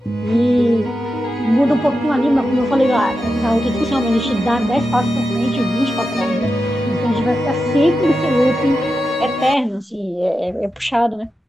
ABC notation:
X:1
M:4/4
L:1/16
Q:1/4=76
K:G#m
V:1 name="Violin"
B4 A2 G2 G2 A2 B2 c2 | d8 d4 d3 c | B3 A B4 c3 B c3 d |]
V:2 name="Grand piano"
(3G,,2 B,2 G2 (3B,2 D2 B,2 (3D,2 B,2 G2 (3B,2 D2 B,2 | (3D,,2 A,2 =G2 (3A,2 C2 A,2 (3A,,2 A,2 G2 (3A,2 C2 A,2 | G,,2 B,2 D2 B,2 D,2 B,2 D2 B,2 |]
V:3 name="Cello" clef=bass
G,4 B,4 A,4 G,4 | =G,4 A,2 ^G,2 =G,4 A,3 z | D,16 |]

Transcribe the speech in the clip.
e muda um pouquinho ali, mas como eu falei lá na outra discussão, mas a gente dá 10 passos para frente e 20 para trás, né? Então a gente vai ficar sempre nesse looping eterno, assim, é, é, é puxado, né?